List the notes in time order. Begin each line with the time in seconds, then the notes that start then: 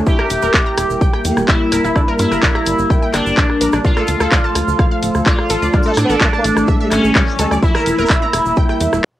0.06 E1 G3 A#3 E4 G4 A#4 E5, kick, shaker
0.19 A#4 A#5, cross-stick
0.30 E1, open hi-hat, shaker
0.42 E1 A#4 A#5, shaker
0.54 E1 E5 E6, kick, cross-stick, clap, shaker
0.66 A#5 A#6
0.78 E1, cross-stick, open hi-hat, shaker
0.90 E1, shaker
1.01 E1 G5 G6, kick, shaker
1.13 G5 G6, cross-stick
1.25 E2, open hi-hat, shaker
1.37 E1, cross-stick, shaker
1.48 E1 E4 E5 E6, kick, clap, shaker
1.72 D1 A#4 A#5, cross-stick, open hi-hat, shaker
1.84 E1 E4 E5, shaker
1.96 G1 D4 D5, kick, cross-stick, shaker
2.08 A#4 A#5
2.19 G2 E4, open hi-hat, shaker
2.31 G1 A#4 A#5, cross-stick, shaker
2.43 G1 D5 D6, kick, clap, shaker
2.55 A#5 A#6, cross-stick
2.66 G1, open hi-hat, shaker
2.79 G1, shaker
2.90 G1 G5 G6, kick, cross-stick, shaker
3.02 G5 G6
3.13 G1 D4, cross-stick, clap, open hi-hat, shaker
3.26 G1, shaker
3.37 A#1 D5 D6, kick, clap, shaker
3.50 cross-stick
3.61 A#1 A#4 A#5, open hi-hat, shaker
3.72 A#1 D4 D5, cross-stick, shaker
3.85 D2 F3 A3 D4 F4 A4 D5, kick, shaker
3.97 A4 A5, cross-stick
4.08 D2, open hi-hat, shaker
4.20 D2 A4 A5, cross-stick, shaker
4.32 D2 D5 D6, kick, clap, shaker
4.44 A5 A6
4.55 D2, cross-stick, open hi-hat, shaker
4.68 D2, shaker
4.79 D2 F5 F6, kick, cross-stick, shaker
4.91 F5 F6
5.03 D1, open hi-hat, shaker
5.15 D2, cross-stick, shaker
5.26 D2 F4 D5 D6, kick, clap, shaker
5.39 cross-stick
5.50 A1 A4 A5, open hi-hat, shaker
5.62 D2 D5 D6, shaker
5.73 A1 E3 A3 D4 A4 D5, kick, cross-stick, shaker
5.86 A4 A5
5.97 A2 D4, cross-stick, open hi-hat, shaker
6.09 A1 A4 A5, shaker
6.21 A1 D5 D6, kick, clap, shaker
6.33 A5 A6, cross-stick
6.44 A1, open hi-hat, shaker
6.57 A1, cross-stick, shaker
6.67 A1 E5 E6, kick, shaker
6.80 E5 E6
6.91 A1 C#4, cross-stick, clap, open hi-hat, shaker
7.04 A1, shaker
7.15 D2 D5 D6, kick, cross-stick, clap, shaker
7.39 D2 A4 A5, open hi-hat, shaker
7.51 D2 D5 D6, cross-stick, shaker
7.62 E1 G3 A#3 E4 A#4 E5, kick, shaker
7.75 A#4 A#5, cross-stick
7.86 E1, open hi-hat, shaker
7.98 E1 A#4 A#5, shaker
8.10 E1 E5 E6, kick, cross-stick, clap, shaker
8.22 A#5 A#6
8.33 E1, cross-stick, open hi-hat, shaker
8.46 E1, shaker
8.56 E1 G5 G6, kick, shaker
8.69 G5 G6, cross-stick
8.81 E2, open hi-hat, shaker
8.93 E1, cross-stick, shaker